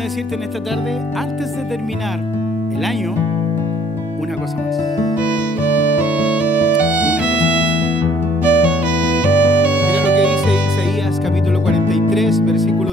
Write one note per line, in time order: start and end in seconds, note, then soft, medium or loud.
0.00 1.87 G2 medium
0.00 1.87 B3 medium
0.00 0.70 G4 medium
0.31 1.11 D4 soft
0.70 1.92 D3 medium
0.70 1.52 G4 medium
1.12 1.87 D4 soft
1.53 1.88 G4 soft
1.92 4.35 A2 medium
1.92 3.14 E4 medium
2.33 4.31 A3 soft
2.75 3.55 C#4 soft
3.16 4.31 E3 medium
3.16 3.96 E4 soft
3.57 4.32 C#4 soft
3.97 4.77 E4 soft
4.37 5.57 D3 medium
4.58 5.77 D4 medium
4.79 5.17 E4 medium
4.97 6.17 A3 medium
5.17 5.38 E4 medium
5.17 5.55 B4 medium
5.38 5.96 E4 soft
5.58 6.79 D3 medium
5.58 6.02 D5 medium
5.78 6.74 D4 soft
5.98 6.38 E4 medium
5.98 6.41 C#5 medium
6.18 6.74 A3 medium
6.40 6.59 E4 medium
6.40 6.81 D5 medium
6.61 7.60 E4 medium
6.80 8.00 E2 medium
6.80 7.19 F#5 medium
7.01 8.21 A3 medium
7.20 7.81 B3 medium
7.20 7.97 E5 medium
7.40 8.61 E3 medium
7.61 8.82 E4 medium
7.82 8.40 B3 medium
8.01 9.22 E2 medium
8.22 9.18 A3 medium
8.41 9.02 B3 medium
8.41 8.65 D5 medium
8.62 9.18 E3 medium
8.62 8.83 C#5 medium
8.83 9.23 E4 medium
8.83 9.25 B4 medium
9.03 9.22 B3 medium
9.22 10.42 G2 medium
9.22 9.80 D3 medium
9.22 9.43 B3 medium
9.22 9.62 D4 medium
9.22 10.02 G4 medium
9.22 9.66 D5 medium
9.44 10.63 B3 medium
9.63 10.23 D4 medium
9.63 10.06 C#5 medium
9.82 11.03 D3 medium
10.04 11.61 G4 medium
10.04 10.25 D5 medium
10.24 10.84 D4 soft
10.24 10.37 C#5 medium
10.37 10.45 C#5 soft
10.43 11.24 G2 medium
10.43 10.84 B4 medium
10.64 11.61 B3 soft
10.85 11.61 D4 medium
11.04 11.66 D3 medium
11.24 11.45 F#2 medium
11.46 11.66 G2 medium
11.65 12.87 A2 medium
11.65 12.24 E3 medium
11.65 11.87 A3 medium
11.65 12.07 C#4 medium
11.65 12.46 E4 medium
11.87 12.90 A3 medium
12.08 12.67 C#4 medium
12.26 12.90 E3 medium
12.47 12.90 E4 medium
12.69 12.90 C#4 medium